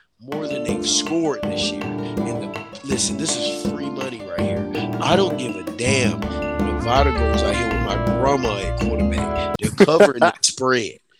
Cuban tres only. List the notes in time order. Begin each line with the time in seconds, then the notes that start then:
0.32 D4
0.50 A4
0.87 F4
1.25 D4
1.61 G4
1.98 A#4
2.17 D4
2.35 E4
2.73 C#5
2.91 E4
3.28 D4
3.46 A4
3.83 F4
4.20 D4
4.57 G4
4.94 A#4
5.12 D4
5.30 E4
5.67 C#5
5.85 E4
6.23 D4
6.59 F4
6.96 A4
7.15 D5
7.52 F4
7.89 D4
8.26 F4
8.62 D5
8.99 G#4
9.17 D4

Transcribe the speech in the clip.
more than they've scored this year. And the listen, this is free money right here. I don't give a damn if Nevada goes out here with my grandma at quarterback. They're covering the spread.